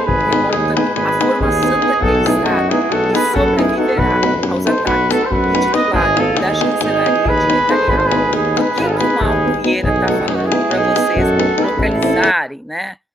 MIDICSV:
0, 0, Header, 1, 7, 480
1, 0, Start_track
1, 0, Tempo, 433526
1, 74, Time_signature, 9, 3, 24, 8
1, 13642, End_track
2, 0, Start_track
2, 0, Title_t, "Trumpet"
2, 0, Program_c, 0, 56
2, 63, Note_on_c, 0, 71, 95
2, 551, Note_on_c, 0, 68, 89
2, 568, Note_off_c, 0, 71, 0
2, 813, Note_off_c, 0, 68, 0
2, 820, Note_on_c, 0, 71, 76
2, 1035, Note_off_c, 0, 71, 0
2, 1059, Note_on_c, 0, 71, 93
2, 1516, Note_off_c, 0, 71, 0
2, 1557, Note_on_c, 0, 68, 98
2, 2239, Note_on_c, 0, 69, 97
2, 2255, Note_off_c, 0, 68, 0
2, 2503, Note_on_c, 0, 68, 82
2, 2520, Note_off_c, 0, 69, 0
2, 2726, Note_on_c, 0, 66, 93
2, 2743, Note_off_c, 0, 68, 0
2, 2988, Note_on_c, 0, 68, 84
2, 3004, Note_off_c, 0, 66, 0
2, 3238, Note_on_c, 0, 69, 94
2, 3254, Note_off_c, 0, 68, 0
2, 3479, Note_off_c, 0, 69, 0
2, 3485, Note_on_c, 0, 71, 103
2, 3700, Note_on_c, 0, 69, 94
2, 3716, Note_off_c, 0, 71, 0
2, 3965, Note_on_c, 0, 68, 85
2, 3982, Note_off_c, 0, 69, 0
2, 4175, Note_off_c, 0, 68, 0
2, 4181, Note_on_c, 0, 69, 92
2, 4403, Note_on_c, 0, 71, 106
2, 4420, Note_off_c, 0, 69, 0
2, 4835, Note_off_c, 0, 71, 0
2, 5163, Note_on_c, 0, 72, 82
2, 5371, Note_off_c, 0, 72, 0
2, 5383, Note_on_c, 0, 71, 94
2, 5656, Note_on_c, 0, 69, 93
2, 5673, Note_off_c, 0, 71, 0
2, 5815, Note_on_c, 0, 72, 62
2, 5832, Note_off_c, 0, 69, 0
2, 5879, Note_on_c, 0, 71, 105
2, 5896, Note_off_c, 0, 72, 0
2, 6352, Note_on_c, 0, 75, 99
2, 6368, Note_off_c, 0, 71, 0
2, 6565, Note_off_c, 0, 75, 0
2, 6571, Note_on_c, 0, 68, 105
2, 6860, Note_on_c, 0, 69, 86
2, 6876, Note_off_c, 0, 68, 0
2, 7079, Note_on_c, 0, 68, 86
2, 7095, Note_off_c, 0, 69, 0
2, 7558, Note_off_c, 0, 68, 0
2, 7564, Note_on_c, 0, 68, 91
2, 8065, Note_on_c, 0, 71, 105
2, 8082, Note_off_c, 0, 68, 0
2, 8532, Note_on_c, 0, 72, 100
2, 8548, Note_off_c, 0, 71, 0
2, 8739, Note_on_c, 0, 71, 92
2, 8756, Note_off_c, 0, 72, 0
2, 8829, Note_on_c, 0, 72, 87
2, 8846, Note_off_c, 0, 71, 0
2, 8931, Note_on_c, 0, 71, 96
2, 8947, Note_off_c, 0, 72, 0
2, 9231, Note_off_c, 0, 71, 0
2, 9253, Note_on_c, 0, 68, 87
2, 9524, Note_on_c, 0, 71, 81
2, 9540, Note_off_c, 0, 68, 0
2, 9727, Note_off_c, 0, 71, 0
2, 9753, Note_on_c, 0, 71, 98
2, 9827, Note_on_c, 0, 69, 75
2, 9843, Note_off_c, 0, 71, 0
2, 9932, Note_on_c, 0, 71, 103
2, 9949, Note_off_c, 0, 69, 0
2, 10216, Note_on_c, 0, 68, 91
2, 10233, Note_off_c, 0, 71, 0
2, 10615, Note_off_c, 0, 68, 0
2, 10906, Note_on_c, 0, 68, 94
2, 11141, Note_off_c, 0, 68, 0
2, 11165, Note_on_c, 0, 69, 74
2, 11366, Note_off_c, 0, 69, 0
2, 11387, Note_on_c, 0, 68, 84
2, 11457, Note_on_c, 0, 66, 75
2, 11474, Note_off_c, 0, 68, 0
2, 11572, Note_on_c, 0, 68, 89
2, 11588, Note_off_c, 0, 66, 0
2, 11875, Note_off_c, 0, 68, 0
2, 11912, Note_on_c, 0, 68, 94
2, 12344, Note_off_c, 0, 68, 0
2, 12404, Note_on_c, 0, 69, 93
2, 12878, Note_on_c, 0, 71, 82
2, 12894, Note_off_c, 0, 69, 0
2, 13067, Note_off_c, 0, 71, 0
2, 13108, Note_on_c, 0, 69, 96
2, 13642, Note_off_c, 0, 69, 0
2, 13642, End_track
3, 0, Start_track
3, 0, Title_t, "Alto saxophone"
3, 0, Program_c, 1, 65
3, 77, Note_on_c, 1, 68, 72
3, 565, Note_on_c, 1, 63, 61
3, 581, Note_off_c, 1, 68, 0
3, 831, Note_off_c, 1, 63, 0
3, 850, Note_on_c, 1, 68, 64
3, 1051, Note_off_c, 1, 68, 0
3, 1060, Note_on_c, 1, 68, 77
3, 1516, Note_off_c, 1, 68, 0
3, 1562, Note_on_c, 1, 63, 79
3, 2223, Note_on_c, 1, 66, 72
3, 2239, Note_off_c, 1, 63, 0
3, 2499, Note_on_c, 1, 64, 63
3, 2515, Note_off_c, 1, 66, 0
3, 2706, Note_on_c, 1, 63, 66
3, 2723, Note_off_c, 1, 64, 0
3, 2973, Note_on_c, 1, 64, 66
3, 2990, Note_off_c, 1, 63, 0
3, 3210, Note_on_c, 1, 66, 82
3, 3227, Note_off_c, 1, 64, 0
3, 3452, Note_off_c, 1, 66, 0
3, 3459, Note_on_c, 1, 68, 75
3, 3696, Note_on_c, 1, 66, 73
3, 3712, Note_off_c, 1, 68, 0
3, 3947, Note_on_c, 1, 64, 73
3, 3963, Note_off_c, 1, 66, 0
3, 4166, Note_off_c, 1, 64, 0
3, 4172, Note_on_c, 1, 66, 73
3, 4370, Note_off_c, 1, 66, 0
3, 4370, Note_on_c, 1, 66, 83
3, 4819, Note_off_c, 1, 66, 0
3, 5148, Note_on_c, 1, 69, 69
3, 5363, Note_off_c, 1, 69, 0
3, 5374, Note_on_c, 1, 66, 94
3, 5651, Note_off_c, 1, 66, 0
3, 5651, Note_on_c, 1, 66, 76
3, 5795, Note_on_c, 1, 69, 53
3, 5811, Note_off_c, 1, 66, 0
3, 5879, Note_on_c, 1, 66, 86
3, 5896, Note_off_c, 1, 69, 0
3, 6349, Note_on_c, 1, 71, 77
3, 6365, Note_off_c, 1, 66, 0
3, 6543, Note_off_c, 1, 71, 0
3, 6549, Note_on_c, 1, 63, 65
3, 6827, Note_on_c, 1, 65, 72
3, 6843, Note_off_c, 1, 63, 0
3, 7061, Note_on_c, 1, 63, 71
3, 7077, Note_off_c, 1, 65, 0
3, 7549, Note_off_c, 1, 63, 0
3, 7563, Note_on_c, 1, 63, 86
3, 8039, Note_on_c, 1, 68, 93
3, 8056, Note_off_c, 1, 63, 0
3, 8518, Note_on_c, 1, 69, 77
3, 8534, Note_off_c, 1, 68, 0
3, 8755, Note_on_c, 1, 68, 82
3, 8771, Note_off_c, 1, 69, 0
3, 8822, Note_on_c, 1, 69, 65
3, 8838, Note_off_c, 1, 68, 0
3, 8906, Note_on_c, 1, 68, 95
3, 8923, Note_off_c, 1, 69, 0
3, 9219, Note_off_c, 1, 68, 0
3, 9227, Note_on_c, 1, 63, 66
3, 9508, Note_on_c, 1, 68, 68
3, 9524, Note_off_c, 1, 63, 0
3, 9710, Note_off_c, 1, 68, 0
3, 9717, Note_on_c, 1, 68, 86
3, 9779, Note_on_c, 1, 65, 74
3, 9796, Note_off_c, 1, 68, 0
3, 9876, Note_on_c, 1, 68, 74
3, 9893, Note_off_c, 1, 65, 0
3, 10215, Note_on_c, 1, 63, 83
3, 10231, Note_off_c, 1, 68, 0
3, 10615, Note_off_c, 1, 63, 0
3, 10900, Note_on_c, 1, 63, 73
3, 11138, Note_off_c, 1, 63, 0
3, 11155, Note_on_c, 1, 66, 73
3, 11360, Note_off_c, 1, 66, 0
3, 11374, Note_on_c, 1, 63, 68
3, 11444, Note_off_c, 1, 63, 0
3, 11444, Note_on_c, 1, 63, 52
3, 11552, Note_on_c, 1, 64, 66
3, 11569, Note_off_c, 1, 63, 0
3, 11865, Note_off_c, 1, 64, 0
3, 11875, Note_on_c, 1, 63, 83
3, 12324, Note_off_c, 1, 63, 0
3, 12375, Note_on_c, 1, 66, 82
3, 12844, Note_on_c, 1, 68, 65
3, 12860, Note_off_c, 1, 66, 0
3, 13045, Note_off_c, 1, 68, 0
3, 13052, Note_on_c, 1, 64, 79
3, 13642, Note_off_c, 1, 64, 0
3, 13642, End_track
4, 0, Start_track
4, 0, Title_t, "Trombone"
4, 0, Program_c, 2, 57
4, 356, Note_on_c, 2, 63, 64
4, 443, Note_off_c, 2, 63, 0
4, 847, Note_on_c, 2, 63, 60
4, 934, Note_off_c, 2, 63, 0
4, 1331, Note_on_c, 2, 63, 62
4, 1420, Note_off_c, 2, 63, 0
4, 1792, Note_on_c, 2, 63, 59
4, 1881, Note_off_c, 2, 63, 0
4, 2021, Note_on_c, 2, 63, 62
4, 2108, Note_off_c, 2, 63, 0
4, 2504, Note_on_c, 2, 63, 58
4, 2594, Note_off_c, 2, 63, 0
4, 3011, Note_on_c, 2, 63, 67
4, 3098, Note_off_c, 2, 63, 0
4, 3472, Note_on_c, 2, 63, 54
4, 3566, Note_off_c, 2, 63, 0
4, 3960, Note_on_c, 2, 63, 51
4, 4048, Note_off_c, 2, 63, 0
4, 4184, Note_on_c, 2, 63, 56
4, 4272, Note_off_c, 2, 63, 0
4, 4679, Note_on_c, 2, 63, 52
4, 4767, Note_off_c, 2, 63, 0
4, 5167, Note_on_c, 2, 63, 58
4, 5256, Note_off_c, 2, 63, 0
4, 5671, Note_on_c, 2, 63, 44
4, 5758, Note_off_c, 2, 63, 0
4, 6145, Note_on_c, 2, 63, 44
4, 6229, Note_off_c, 2, 63, 0
4, 6350, Note_on_c, 2, 63, 43
4, 6437, Note_off_c, 2, 63, 0
4, 6822, Note_on_c, 2, 63, 56
4, 6914, Note_off_c, 2, 63, 0
4, 7312, Note_on_c, 2, 63, 55
4, 7404, Note_off_c, 2, 63, 0
4, 7803, Note_on_c, 2, 63, 49
4, 7895, Note_off_c, 2, 63, 0
4, 8288, Note_on_c, 2, 63, 62
4, 8375, Note_off_c, 2, 63, 0
4, 8509, Note_on_c, 2, 63, 62
4, 8596, Note_off_c, 2, 63, 0
4, 9009, Note_on_c, 2, 63, 63
4, 9095, Note_off_c, 2, 63, 0
4, 9502, Note_on_c, 2, 63, 64
4, 9588, Note_off_c, 2, 63, 0
4, 9987, Note_on_c, 2, 63, 50
4, 10074, Note_off_c, 2, 63, 0
4, 10468, Note_on_c, 2, 63, 51
4, 10551, Note_off_c, 2, 63, 0
4, 10685, Note_on_c, 2, 63, 62
4, 10768, Note_off_c, 2, 63, 0
4, 11169, Note_on_c, 2, 63, 63
4, 11255, Note_off_c, 2, 63, 0
4, 11640, Note_on_c, 2, 63, 60
4, 11730, Note_off_c, 2, 63, 0
4, 12112, Note_on_c, 2, 63, 57
4, 12205, Note_off_c, 2, 63, 0
4, 12600, Note_on_c, 2, 63, 50
4, 12688, Note_off_c, 2, 63, 0
4, 12808, Note_on_c, 2, 63, 63
4, 12898, Note_off_c, 2, 63, 0
4, 13321, Note_on_c, 2, 64, 52
4, 13407, Note_off_c, 2, 64, 0
4, 13642, End_track
5, 0, Start_track
5, 0, Title_t, "Euphonium"
5, 0, Program_c, 3, 58
5, 370, Note_on_c, 3, 59, 65
5, 454, Note_off_c, 3, 59, 0
5, 855, Note_on_c, 3, 59, 65
5, 941, Note_off_c, 3, 59, 0
5, 1348, Note_on_c, 3, 59, 65
5, 1434, Note_off_c, 3, 59, 0
5, 1806, Note_on_c, 3, 59, 66
5, 1893, Note_off_c, 3, 59, 0
5, 2032, Note_on_c, 3, 59, 61
5, 2118, Note_off_c, 3, 59, 0
5, 2522, Note_on_c, 3, 59, 64
5, 2609, Note_off_c, 3, 59, 0
5, 3014, Note_on_c, 3, 59, 68
5, 3101, Note_off_c, 3, 59, 0
5, 3493, Note_on_c, 3, 59, 55
5, 3582, Note_off_c, 3, 59, 0
5, 3971, Note_on_c, 3, 59, 64
5, 4057, Note_off_c, 3, 59, 0
5, 4186, Note_on_c, 3, 59, 54
5, 4273, Note_off_c, 3, 59, 0
5, 4686, Note_on_c, 3, 59, 62
5, 4773, Note_off_c, 3, 59, 0
5, 5157, Note_on_c, 3, 59, 59
5, 5248, Note_off_c, 3, 59, 0
5, 5661, Note_on_c, 3, 59, 49
5, 5749, Note_off_c, 3, 59, 0
5, 6139, Note_on_c, 3, 59, 53
5, 6224, Note_off_c, 3, 59, 0
5, 6370, Note_on_c, 3, 59, 45
5, 6452, Note_off_c, 3, 59, 0
5, 6847, Note_on_c, 3, 59, 53
5, 6934, Note_off_c, 3, 59, 0
5, 7327, Note_on_c, 3, 59, 59
5, 7416, Note_off_c, 3, 59, 0
5, 7830, Note_on_c, 3, 59, 56
5, 7917, Note_off_c, 3, 59, 0
5, 8304, Note_on_c, 3, 59, 60
5, 8388, Note_off_c, 3, 59, 0
5, 8518, Note_on_c, 3, 59, 59
5, 8603, Note_off_c, 3, 59, 0
5, 8994, Note_on_c, 3, 59, 63
5, 9083, Note_off_c, 3, 59, 0
5, 9486, Note_on_c, 3, 59, 65
5, 9575, Note_off_c, 3, 59, 0
5, 9973, Note_on_c, 3, 59, 58
5, 10063, Note_off_c, 3, 59, 0
5, 10458, Note_on_c, 3, 59, 64
5, 10542, Note_off_c, 3, 59, 0
5, 10673, Note_on_c, 3, 59, 62
5, 10759, Note_off_c, 3, 59, 0
5, 11156, Note_on_c, 3, 59, 65
5, 11245, Note_off_c, 3, 59, 0
5, 11651, Note_on_c, 3, 59, 70
5, 11738, Note_off_c, 3, 59, 0
5, 12141, Note_on_c, 3, 59, 61
5, 12228, Note_off_c, 3, 59, 0
5, 12592, Note_on_c, 3, 59, 65
5, 12681, Note_off_c, 3, 59, 0
5, 12812, Note_on_c, 3, 59, 54
5, 12901, Note_off_c, 3, 59, 0
5, 13314, Note_on_c, 3, 60, 59
5, 13401, Note_off_c, 3, 60, 0
5, 13642, End_track
6, 0, Start_track
6, 0, Title_t, "Tuba"
6, 0, Program_c, 4, 58
6, 75, Note_on_c, 4, 32, 87
6, 576, Note_on_c, 4, 39, 93
6, 592, Note_off_c, 4, 32, 0
6, 844, Note_off_c, 4, 39, 0
6, 1061, Note_on_c, 4, 32, 80
6, 1331, Note_off_c, 4, 32, 0
6, 1547, Note_on_c, 4, 39, 88
6, 1926, Note_off_c, 4, 39, 0
6, 2224, Note_on_c, 4, 35, 101
6, 2725, Note_on_c, 4, 42, 88
6, 2741, Note_off_c, 4, 35, 0
6, 2997, Note_off_c, 4, 42, 0
6, 3213, Note_on_c, 4, 35, 86
6, 3486, Note_off_c, 4, 35, 0
6, 3701, Note_on_c, 4, 42, 84
6, 4083, Note_off_c, 4, 42, 0
6, 4387, Note_on_c, 4, 35, 97
6, 4876, Note_on_c, 4, 42, 82
6, 4893, Note_off_c, 4, 35, 0
6, 5152, Note_off_c, 4, 42, 0
6, 5379, Note_on_c, 4, 35, 88
6, 5651, Note_off_c, 4, 35, 0
6, 5875, Note_on_c, 4, 42, 87
6, 6253, Note_off_c, 4, 42, 0
6, 6554, Note_on_c, 4, 32, 103
6, 7056, Note_on_c, 4, 39, 90
6, 7072, Note_off_c, 4, 32, 0
6, 7326, Note_off_c, 4, 39, 0
6, 7539, Note_on_c, 4, 32, 84
6, 7811, Note_off_c, 4, 32, 0
6, 8038, Note_on_c, 4, 39, 82
6, 8416, Note_off_c, 4, 39, 0
6, 8725, Note_on_c, 4, 32, 97
6, 9208, Note_on_c, 4, 39, 85
6, 9225, Note_off_c, 4, 32, 0
6, 9480, Note_off_c, 4, 39, 0
6, 9696, Note_on_c, 4, 32, 94
6, 9968, Note_off_c, 4, 32, 0
6, 10198, Note_on_c, 4, 39, 88
6, 10574, Note_off_c, 4, 39, 0
6, 10878, Note_on_c, 4, 35, 95
6, 11364, Note_on_c, 4, 42, 84
6, 11381, Note_off_c, 4, 35, 0
6, 11636, Note_off_c, 4, 42, 0
6, 11844, Note_on_c, 4, 35, 90
6, 12119, Note_off_c, 4, 35, 0
6, 12345, Note_on_c, 4, 42, 98
6, 12724, Note_off_c, 4, 42, 0
6, 13027, Note_on_c, 4, 33, 100
6, 13521, Note_on_c, 4, 40, 86
6, 13538, Note_off_c, 4, 33, 0
6, 13642, Note_off_c, 4, 40, 0
6, 13642, End_track
7, 0, Start_track
7, 0, Title_t, "Davul"
7, 96, Note_on_c, 9, 43, 84
7, 207, Note_off_c, 9, 43, 0
7, 228, Note_on_c, 9, 37, 28
7, 339, Note_off_c, 9, 37, 0
7, 361, Note_on_c, 9, 37, 70
7, 471, Note_off_c, 9, 37, 0
7, 583, Note_on_c, 9, 37, 68
7, 694, Note_off_c, 9, 37, 0
7, 724, Note_on_c, 9, 37, 23
7, 835, Note_off_c, 9, 37, 0
7, 849, Note_on_c, 9, 37, 76
7, 960, Note_off_c, 9, 37, 0
7, 961, Note_on_c, 9, 37, 28
7, 1065, Note_off_c, 9, 37, 0
7, 1065, Note_on_c, 9, 37, 61
7, 1175, Note_off_c, 9, 37, 0
7, 1204, Note_on_c, 9, 37, 24
7, 1315, Note_off_c, 9, 37, 0
7, 1337, Note_on_c, 9, 37, 70
7, 1448, Note_off_c, 9, 37, 0
7, 1454, Note_on_c, 9, 37, 24
7, 1555, Note_on_c, 9, 43, 85
7, 1565, Note_off_c, 9, 37, 0
7, 1666, Note_off_c, 9, 43, 0
7, 1684, Note_on_c, 9, 37, 22
7, 1795, Note_off_c, 9, 37, 0
7, 1802, Note_on_c, 9, 37, 52
7, 1913, Note_off_c, 9, 37, 0
7, 1916, Note_on_c, 9, 37, 24
7, 2017, Note_off_c, 9, 37, 0
7, 2017, Note_on_c, 9, 37, 56
7, 2128, Note_off_c, 9, 37, 0
7, 2140, Note_on_c, 9, 37, 23
7, 2241, Note_on_c, 9, 43, 91
7, 2251, Note_off_c, 9, 37, 0
7, 2351, Note_off_c, 9, 43, 0
7, 2378, Note_on_c, 9, 37, 25
7, 2489, Note_off_c, 9, 37, 0
7, 2502, Note_on_c, 9, 37, 71
7, 2613, Note_off_c, 9, 37, 0
7, 2721, Note_on_c, 9, 37, 59
7, 2832, Note_off_c, 9, 37, 0
7, 2866, Note_on_c, 9, 37, 23
7, 2977, Note_off_c, 9, 37, 0
7, 3004, Note_on_c, 9, 37, 63
7, 3115, Note_off_c, 9, 37, 0
7, 3119, Note_on_c, 9, 37, 23
7, 3230, Note_off_c, 9, 37, 0
7, 3231, Note_on_c, 9, 37, 65
7, 3341, Note_off_c, 9, 37, 0
7, 3363, Note_on_c, 9, 37, 24
7, 3474, Note_off_c, 9, 37, 0
7, 3488, Note_on_c, 9, 37, 63
7, 3598, Note_off_c, 9, 37, 0
7, 3602, Note_on_c, 9, 37, 24
7, 3713, Note_off_c, 9, 37, 0
7, 3719, Note_on_c, 9, 43, 87
7, 3830, Note_off_c, 9, 43, 0
7, 3854, Note_on_c, 9, 37, 23
7, 3965, Note_off_c, 9, 37, 0
7, 3971, Note_on_c, 9, 37, 58
7, 4082, Note_off_c, 9, 37, 0
7, 4090, Note_on_c, 9, 37, 22
7, 4200, Note_off_c, 9, 37, 0
7, 4310, Note_on_c, 9, 37, 24
7, 4414, Note_on_c, 9, 43, 83
7, 4420, Note_off_c, 9, 37, 0
7, 4525, Note_off_c, 9, 43, 0
7, 4544, Note_on_c, 9, 37, 23
7, 4655, Note_off_c, 9, 37, 0
7, 4683, Note_on_c, 9, 37, 74
7, 4794, Note_off_c, 9, 37, 0
7, 4796, Note_on_c, 9, 37, 21
7, 4907, Note_off_c, 9, 37, 0
7, 4907, Note_on_c, 9, 37, 64
7, 5018, Note_off_c, 9, 37, 0
7, 5054, Note_on_c, 9, 37, 23
7, 5165, Note_off_c, 9, 37, 0
7, 5170, Note_on_c, 9, 37, 69
7, 5280, Note_off_c, 9, 37, 0
7, 5292, Note_on_c, 9, 37, 27
7, 5393, Note_off_c, 9, 37, 0
7, 5393, Note_on_c, 9, 37, 68
7, 5393, Note_on_c, 9, 43, 61
7, 5504, Note_off_c, 9, 37, 0
7, 5504, Note_off_c, 9, 43, 0
7, 5653, Note_on_c, 9, 37, 72
7, 5764, Note_off_c, 9, 37, 0
7, 5770, Note_on_c, 9, 37, 26
7, 5881, Note_off_c, 9, 37, 0
7, 5884, Note_on_c, 9, 43, 76
7, 5995, Note_off_c, 9, 43, 0
7, 6022, Note_on_c, 9, 37, 25
7, 6133, Note_off_c, 9, 37, 0
7, 6142, Note_on_c, 9, 37, 65
7, 6253, Note_off_c, 9, 37, 0
7, 6253, Note_on_c, 9, 37, 25
7, 6354, Note_off_c, 9, 37, 0
7, 6354, Note_on_c, 9, 37, 65
7, 6465, Note_off_c, 9, 37, 0
7, 6469, Note_on_c, 9, 37, 26
7, 6578, Note_on_c, 9, 43, 85
7, 6580, Note_off_c, 9, 37, 0
7, 6689, Note_off_c, 9, 43, 0
7, 6700, Note_on_c, 9, 37, 23
7, 6811, Note_off_c, 9, 37, 0
7, 6830, Note_on_c, 9, 37, 67
7, 6941, Note_off_c, 9, 37, 0
7, 7048, Note_on_c, 9, 37, 68
7, 7159, Note_off_c, 9, 37, 0
7, 7196, Note_on_c, 9, 37, 27
7, 7307, Note_off_c, 9, 37, 0
7, 7320, Note_on_c, 9, 37, 77
7, 7431, Note_off_c, 9, 37, 0
7, 7435, Note_on_c, 9, 37, 26
7, 7538, Note_off_c, 9, 37, 0
7, 7538, Note_on_c, 9, 37, 70
7, 7649, Note_off_c, 9, 37, 0
7, 7684, Note_on_c, 9, 37, 23
7, 7795, Note_off_c, 9, 37, 0
7, 7818, Note_on_c, 9, 37, 62
7, 7923, Note_off_c, 9, 37, 0
7, 7923, Note_on_c, 9, 37, 29
7, 8033, Note_off_c, 9, 37, 0
7, 8033, Note_on_c, 9, 43, 93
7, 8144, Note_off_c, 9, 43, 0
7, 8167, Note_on_c, 9, 37, 22
7, 8278, Note_off_c, 9, 37, 0
7, 8300, Note_on_c, 9, 37, 63
7, 8403, Note_off_c, 9, 37, 0
7, 8403, Note_on_c, 9, 37, 24
7, 8513, Note_off_c, 9, 37, 0
7, 8514, Note_on_c, 9, 37, 55
7, 8625, Note_off_c, 9, 37, 0
7, 8628, Note_on_c, 9, 37, 26
7, 8723, Note_on_c, 9, 43, 83
7, 8738, Note_off_c, 9, 37, 0
7, 8833, Note_off_c, 9, 43, 0
7, 8856, Note_on_c, 9, 37, 27
7, 8967, Note_off_c, 9, 37, 0
7, 8985, Note_on_c, 9, 37, 70
7, 9096, Note_off_c, 9, 37, 0
7, 9222, Note_on_c, 9, 37, 62
7, 9332, Note_off_c, 9, 37, 0
7, 9355, Note_on_c, 9, 37, 26
7, 9466, Note_off_c, 9, 37, 0
7, 9489, Note_on_c, 9, 37, 71
7, 9599, Note_off_c, 9, 37, 0
7, 9599, Note_on_c, 9, 37, 24
7, 9710, Note_off_c, 9, 37, 0
7, 9718, Note_on_c, 9, 37, 65
7, 9829, Note_off_c, 9, 37, 0
7, 9842, Note_on_c, 9, 37, 25
7, 9953, Note_off_c, 9, 37, 0
7, 9971, Note_on_c, 9, 37, 65
7, 10079, Note_off_c, 9, 37, 0
7, 10079, Note_on_c, 9, 37, 27
7, 10190, Note_off_c, 9, 37, 0
7, 10197, Note_on_c, 9, 43, 83
7, 10308, Note_off_c, 9, 43, 0
7, 10328, Note_on_c, 9, 37, 20
7, 10439, Note_off_c, 9, 37, 0
7, 10564, Note_on_c, 9, 37, 25
7, 10675, Note_off_c, 9, 37, 0
7, 10678, Note_on_c, 9, 37, 56
7, 10776, Note_off_c, 9, 37, 0
7, 10776, Note_on_c, 9, 37, 24
7, 10887, Note_off_c, 9, 37, 0
7, 10893, Note_on_c, 9, 43, 84
7, 11004, Note_off_c, 9, 43, 0
7, 11027, Note_on_c, 9, 37, 24
7, 11138, Note_off_c, 9, 37, 0
7, 11161, Note_on_c, 9, 37, 59
7, 11271, Note_off_c, 9, 37, 0
7, 11382, Note_on_c, 9, 37, 62
7, 11493, Note_off_c, 9, 37, 0
7, 11518, Note_on_c, 9, 37, 23
7, 11628, Note_off_c, 9, 37, 0
7, 11644, Note_on_c, 9, 37, 75
7, 11752, Note_off_c, 9, 37, 0
7, 11752, Note_on_c, 9, 37, 25
7, 11861, Note_off_c, 9, 37, 0
7, 11861, Note_on_c, 9, 37, 63
7, 11972, Note_off_c, 9, 37, 0
7, 12012, Note_on_c, 9, 37, 24
7, 12122, Note_off_c, 9, 37, 0
7, 12135, Note_on_c, 9, 37, 70
7, 12246, Note_off_c, 9, 37, 0
7, 12260, Note_on_c, 9, 37, 25
7, 12362, Note_on_c, 9, 43, 76
7, 12371, Note_off_c, 9, 37, 0
7, 12473, Note_off_c, 9, 43, 0
7, 12493, Note_on_c, 9, 37, 24
7, 12604, Note_off_c, 9, 37, 0
7, 12617, Note_on_c, 9, 37, 69
7, 12723, Note_off_c, 9, 37, 0
7, 12723, Note_on_c, 9, 37, 22
7, 12821, Note_off_c, 9, 37, 0
7, 12821, Note_on_c, 9, 37, 59
7, 12932, Note_off_c, 9, 37, 0
7, 12938, Note_on_c, 9, 37, 28
7, 13049, Note_off_c, 9, 37, 0
7, 13049, Note_on_c, 9, 43, 83
7, 13160, Note_off_c, 9, 43, 0
7, 13193, Note_on_c, 9, 37, 25
7, 13303, Note_off_c, 9, 37, 0
7, 13315, Note_on_c, 9, 37, 63
7, 13426, Note_off_c, 9, 37, 0
7, 13547, Note_on_c, 9, 37, 62
7, 13642, Note_off_c, 9, 37, 0
7, 13642, End_track
0, 0, End_of_file